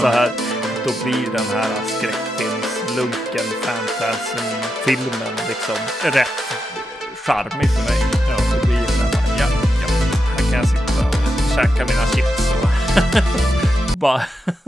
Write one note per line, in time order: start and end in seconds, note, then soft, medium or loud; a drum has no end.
0.00 0.12 A2 medium
0.00 3.59 C3 medium
0.00 3.59 A3 medium
0.00 0.12 A3 medium
0.00 6.59 B3 medium
0.00 0.12 C4 medium
0.00 3.59 E4 medium
0.00 6.59 B4 medium
0.00 0.12 B4 medium
0.00 0.35 E5 loud
0.00 closed hi-hat soft
0.00 riser medium
0.13 0.20 E4 medium
0.13 snare medium
0.13 closed hi-hat medium
0.26 0.33 C5 medium
0.26 closed hi-hat soft
0.38 0.61 A2 medium
0.38 0.61 A3 medium
0.38 0.61 C4 medium
0.38 0.61 B4 medium
0.38 0.62 D5 medium
0.38 0.64 D5 loud
0.38 open hi-hat loud
0.51 0.55 A4 loud
0.51 closed hi-hat soft
0.63 0.82 A2 medium
0.63 0.82 A3 medium
0.63 0.82 C4 medium
0.63 0.82 B4 medium
0.63 0.86 C5 medium
0.63 snare soft
0.63 closed hi-hat medium
0.76 0.80 A4 medium
0.76 closed hi-hat soft
0.88 0.99 A4 medium
0.88 open hi-hat loud
1.01 1.12 A2 medium
1.01 1.12 A3 medium
1.01 1.12 C4 medium
1.01 1.12 B4 medium
1.01 closed hi-hat soft
1.13 1.20 E4 medium
1.13 snare medium
1.13 closed hi-hat medium
1.26 1.33 C5 medium
1.26 closed hi-hat soft
1.38 1.61 A2 medium
1.38 1.61 A3 medium
1.38 1.61 C4 medium
1.38 1.61 B4 medium
1.38 1.61 B4 loud
1.38 1.61 B4 medium
1.38 open hi-hat loud
1.51 1.55 A4 medium
1.51 closed hi-hat soft
1.63 1.82 A2 medium
1.63 1.82 A3 medium
1.63 1.82 C4 medium
1.63 1.87 A4 loud
1.63 1.89 A4 loud
1.63 1.82 B4 loud
1.63 snare medium
1.63 closed hi-hat medium
1.76 1.80 A4 medium
1.76 closed hi-hat soft
1.88 1.99 A4 medium
1.88 2.40 E5 loud
1.88 2.38 E5 loud
1.88 open hi-hat medium
2.01 2.12 A2 medium
2.01 2.12 A3 medium
2.01 2.12 C4 medium
2.01 2.12 B4 medium
2.01 closed hi-hat soft
2.13 2.20 E4 medium
2.13 snare medium
2.13 closed hi-hat medium
2.26 2.33 C5 medium
2.26 closed hi-hat soft
2.38 2.61 A2 medium
2.38 2.61 A3 medium
2.38 2.61 C4 medium
2.38 2.61 B4 medium
2.38 2.61 D5 loud
2.38 open hi-hat medium
2.51 2.55 A4 medium
2.51 closed hi-hat soft
2.63 2.82 A2 medium
2.63 2.82 A3 medium
2.63 2.82 C4 medium
2.63 2.82 B4 medium
2.63 2.86 C5 medium
2.63 2.87 C5 medium
2.63 snare medium
2.63 closed hi-hat medium
2.76 2.80 A4 medium
2.76 closed hi-hat soft
2.88 2.99 A4 medium
2.88 open hi-hat loud
3.01 3.12 A2 medium
3.01 3.12 A3 medium
3.01 3.12 C4 medium
3.01 3.12 B4 medium
3.01 closed hi-hat soft
3.13 3.20 E4 loud
3.13 snare medium
3.13 closed hi-hat medium
3.26 3.33 C5 medium
3.26 closed hi-hat soft
3.38 3.61 A2 medium
3.38 3.61 A3 medium
3.38 3.61 C4 medium
3.38 3.61 B4 medium
3.38 3.49 C5 medium
3.38 open hi-hat loud
3.51 3.55 A4 loud
3.51 closed hi-hat soft
3.63 3.82 A2 medium
3.63 6.60 E3 medium
3.63 6.60 G3 medium
3.63 3.82 A3 medium
3.63 3.82 B3 medium
3.63 6.60 G4 medium
3.63 3.82 B4 loud
3.63 3.88 B4 loud
3.63 3.89 B4 loud
3.63 snare medium
3.63 closed hi-hat medium
3.76 3.80 A4 loud
3.76 closed hi-hat soft
3.88 3.99 A4 medium
3.88 4.40 F5 loud
3.88 4.38 F5 loud
3.88 snare medium
3.88 open hi-hat medium
4.01 4.11 A2 medium
4.01 4.11 A3 medium
4.01 4.11 B3 medium
4.01 4.11 B4 medium
4.01 closed hi-hat soft
4.13 4.32 A2 medium
4.13 4.32 A3 medium
4.13 4.32 B3 medium
4.13 4.32 B4 loud
4.13 snare medium
4.13 closed hi-hat medium
4.26 4.30 A4 loud
4.26 closed hi-hat soft
4.38 4.49 A4 medium
4.38 4.64 E5 loud
4.38 4.63 E5 medium
4.38 snare medium
4.38 open hi-hat loud
4.51 4.61 A2 medium
4.51 4.61 A3 medium
4.51 4.61 B3 medium
4.51 4.61 B4 medium
4.51 closed hi-hat soft
4.63 4.82 A2 medium
4.63 4.82 A3 medium
4.63 4.82 B3 medium
4.63 4.82 B4 loud
4.63 4.86 D5 medium
4.63 snare medium
4.63 closed hi-hat medium
4.76 4.80 A4 medium
4.76 closed hi-hat soft
4.88 4.99 A4 medium
4.88 snare medium
4.88 open hi-hat loud
5.01 5.11 A2 medium
5.01 5.11 A3 medium
5.01 5.11 B3 medium
5.01 5.11 B4 medium
5.01 closed hi-hat soft
5.13 5.32 A2 medium
5.13 5.32 A3 medium
5.13 5.32 B3 medium
5.13 5.32 B4 loud
5.13 snare medium
5.13 closed hi-hat medium
5.26 5.30 A4 loud
5.26 closed hi-hat soft
5.38 5.49 A4 medium
5.38 5.63 F5 loud
5.38 5.64 F5 medium
5.38 snare medium
5.38 open hi-hat loud
5.51 5.61 A2 medium
5.51 5.61 A3 medium
5.51 5.61 B3 medium
5.51 5.61 B4 medium
5.51 closed hi-hat soft
5.63 5.82 A2 medium
5.63 5.82 A3 medium
5.63 5.82 B3 medium
5.63 5.82 B4 loud
5.63 5.88 E5 medium
5.63 5.89 E5 loud
5.63 snare medium
5.63 closed hi-hat medium
5.76 5.80 A4 loud
5.76 snare medium
5.76 closed hi-hat soft
5.88 6.07 A2 medium
5.88 6.07 A3 medium
5.88 6.07 B3 medium
5.88 6.07 B4 loud
5.88 6.38 A5 loud
5.88 6.40 A5 loud
5.88 snare medium
5.88 open hi-hat loud
6.01 6.05 A4 loud
6.01 snare medium
6.01 closed hi-hat soft
6.13 6.32 A2 medium
6.13 6.32 A3 medium
6.13 6.32 B3 medium
6.13 6.32 B4 loud
6.13 snare loud
6.13 closed hi-hat medium
6.26 6.30 A4 loud
6.26 snare medium
6.26 closed hi-hat soft
6.38 6.57 A2 medium
6.38 6.57 A3 medium
6.38 6.57 B3 medium
6.38 6.57 B4 loud
6.38 6.64 G5 medium
6.38 6.64 G5 loud
6.38 snare loud
6.38 open hi-hat loud
6.51 6.55 A4 loud
6.51 snare medium
6.51 closed hi-hat soft
6.76 6.80 A4 loud
7.01 7.05 A4 loud
7.26 7.30 A4 loud
7.38 high tom medium
7.51 7.55 A4 loud
7.51 mid tom medium
7.63 7.82 A2 medium
7.63 11.59 C3 medium
7.63 11.59 E3 medium
7.63 13.94 A3 medium
7.63 7.82 A3 medium
7.63 7.82 C4 medium
7.63 9.61 E4 medium
7.63 7.74 A4 loud
7.63 7.82 B4 loud
7.63 7.74 A5 medium
7.63 13.94 D6 medium
7.63 kick loud
7.63 closed hi-hat medium
7.63 crash loud
7.76 7.86 E5 loud
7.76 7.86 E6 medium
7.76 closed hi-hat soft
7.88 8.08 A1 loud
7.88 8.65 C5 loud
7.88 8.63 C5 loud
7.88 open hi-hat loud
8.01 8.12 A2 medium
8.01 8.12 A3 medium
8.01 8.12 C4 medium
8.01 8.08 A4 medium
8.01 8.12 B4 medium
8.01 8.08 A5 medium
8.01 closed hi-hat soft
8.13 8.17 B4 medium
8.13 8.17 B5 medium
8.13 kick loud
8.13 clap loud
8.13 closed hi-hat medium
8.26 closed hi-hat soft
8.38 8.58 A1 medium
8.38 8.85 A2 medium
8.38 8.85 A3 medium
8.38 8.85 C4 medium
8.38 8.49 A4 medium
8.38 8.85 B4 medium
8.38 8.49 A5 medium
8.38 open hi-hat loud
8.51 8.61 E5 loud
8.51 8.61 E6 medium
8.51 closed hi-hat soft
8.63 9.40 E5 loud
8.63 9.38 E5 loud
8.63 kick loud
8.63 closed hi-hat medium
8.76 8.83 A4 medium
8.76 8.83 A5 medium
8.76 closed hi-hat soft
8.88 9.08 A1 loud
8.88 9.00 A2 medium
8.88 9.00 A3 medium
8.88 9.00 C4 medium
8.88 8.92 B4 medium
8.88 9.00 B4 medium
8.88 8.92 B5 medium
8.88 open hi-hat loud
9.01 closed hi-hat soft
9.13 9.24 A4 loud
9.13 9.24 A5 medium
9.13 kick loud
9.13 clap loud
9.13 closed hi-hat medium
9.26 9.60 A2 medium
9.26 9.60 A3 medium
9.26 9.60 C4 medium
9.26 9.60 B4 loud
9.26 9.36 E5 loud
9.26 9.36 E6 medium
9.26 closed hi-hat soft
9.38 9.58 G1 medium
9.38 9.64 D5 medium
9.38 9.63 D5 loud
9.38 open hi-hat loud
9.51 9.58 A4 medium
9.51 9.58 A5 medium
9.51 closed hi-hat soft
9.63 9.82 A2 medium
9.63 9.82 A3 medium
9.63 9.82 C4 medium
9.63 11.61 D4 medium
9.63 9.67 B4 medium
9.63 9.82 B4 loud
9.63 9.89 C5 loud
9.63 9.88 C5 loud
9.63 9.67 B5 medium
9.63 kick loud
9.63 closed hi-hat medium
9.76 closed hi-hat soft
9.88 10.08 A1 loud
9.88 9.99 A4 loud
9.88 10.59 B4 medium
9.88 9.99 A5 medium
9.88 open hi-hat loud
10.01 10.12 A2 medium
10.01 10.12 A3 medium
10.01 10.12 C4 medium
10.01 10.12 B4 medium
10.01 10.11 E5 loud
10.01 10.11 E6 medium
10.01 closed hi-hat soft
10.13 kick loud
10.13 clap loud
10.13 closed hi-hat medium
10.26 10.33 A4 medium
10.26 10.33 A5 medium
10.26 closed hi-hat soft
10.38 10.58 A1 medium
10.38 10.85 A2 medium
10.38 10.85 A3 medium
10.38 10.85 C4 medium
10.38 10.85 B4 medium
10.38 10.42 B4 medium
10.38 10.42 B5 medium
10.38 open hi-hat loud
10.51 closed hi-hat soft
10.63 10.74 A4 loud
10.63 10.74 A5 medium
10.63 kick loud
10.63 closed hi-hat medium
10.76 10.86 E5 loud
10.76 10.86 E6 medium
10.76 closed hi-hat soft
10.88 11.08 A1 loud
10.88 11.00 A2 medium
10.88 11.00 A3 medium
10.88 11.00 C4 medium
10.88 11.00 B4 medium
10.88 clap medium
10.88 open hi-hat loud
11.01 11.08 A4 medium
11.01 11.08 A5 medium
11.01 kick medium
11.01 closed hi-hat soft
11.13 11.17 B4 medium
11.13 11.17 B5 medium
11.13 kick loud
11.13 clap loud
11.13 closed hi-hat medium
11.26 11.60 A2 medium
11.26 11.60 A3 medium
11.26 11.60 C4 medium
11.26 11.60 B4 loud
11.26 closed hi-hat soft
11.38 11.58 G1 medium
11.38 11.49 A4 loud
11.38 11.49 A5 medium
11.38 open hi-hat loud
11.51 11.61 E5 loud
11.51 11.61 E6 medium
11.51 closed hi-hat soft
11.63 13.94 C3 medium
11.63 13.94 F3 medium
11.63 11.82 A3 medium
11.63 13.94 F4 medium
11.63 11.82 F4 medium
11.63 13.94 E5 medium
11.63 11.82 E5 loud
11.63 kick loud
11.63 closed hi-hat medium
11.76 11.83 A4 medium
11.76 11.83 A5 medium
11.76 closed hi-hat soft
11.88 12.08 F1 loud
11.88 11.92 B4 medium
11.88 12.63 C5 loud
11.88 12.65 C5 loud
11.88 11.92 B5 medium
11.88 open hi-hat loud
12.01 12.12 A3 medium
12.01 12.12 F4 medium
12.01 12.12 E5 medium
12.01 closed hi-hat soft
12.13 12.24 A4 medium
12.13 12.24 A5 medium
12.13 kick loud
12.13 clap loud
12.13 closed hi-hat medium
12.26 12.36 E5 loud
12.26 12.36 E6 medium
12.26 closed hi-hat soft
12.38 12.58 F1 medium
12.38 12.85 A3 medium
12.38 12.85 F4 medium
12.38 12.85 E5 medium
12.38 open hi-hat loud
12.51 12.58 A4 medium
12.51 12.58 A5 medium
12.51 closed hi-hat soft
12.63 12.67 B4 medium
12.63 13.40 E5 loud
12.63 13.38 E5 loud
12.63 12.67 B5 medium
12.63 kick loud
12.63 closed hi-hat medium
12.76 closed hi-hat soft
12.88 13.08 F1 loud
12.88 13.00 A3 medium
12.88 13.00 F4 medium
12.88 12.99 A4 loud
12.88 13.00 E5 medium
12.88 12.99 A5 medium
12.88 open hi-hat loud
13.01 13.11 E5 loud
13.01 13.11 E6 medium
13.01 closed hi-hat soft
13.13 kick loud
13.13 clap loud
13.13 closed hi-hat medium
13.26 13.60 A3 medium
13.26 13.60 F4 medium
13.26 13.33 A4 medium
13.26 13.60 E5 loud
13.26 13.33 A5 medium
13.26 closed hi-hat soft
13.38 13.58 C2 medium
13.38 13.42 B4 medium
13.38 13.61 D5 loud
13.38 13.62 D5 loud
13.38 13.42 B5 medium
13.38 open hi-hat loud
13.51 closed hi-hat soft
13.63 13.82 A3 medium
13.63 13.82 F4 medium
13.63 13.74 A4 loud
13.63 13.74 C5 loud
13.63 13.82 E5 loud
13.63 13.74 A5 medium
13.63 kick loud
13.63 closed hi-hat medium
13.76 13.86 E5 loud
13.76 13.86 E6 medium
13.76 closed hi-hat soft
13.88 13.94 F1 loud
13.88 13.94 B4 medium
13.88 open hi-hat loud